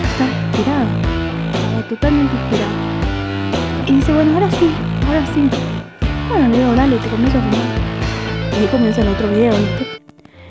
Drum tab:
CC |x-x-x-x-|x-x-x-x-|x-x-x-x-|x-x-x-x-|
SD |--o---o-|--o---o-|--o---o-|--o---o-|
BD |o---o---|o---o---|o---o---|o--o-o-o|

CC |x-x-x-x-|
SD |--o---o-|
BD |o---o---|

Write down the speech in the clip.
estaba inspirada. Estaba totalmente inspirada. Y dice, bueno, ahora sí, ahora sí. Bueno, le digo, dale, te comienzo a filmar. Y ahí comienza el otro video, ¿viste?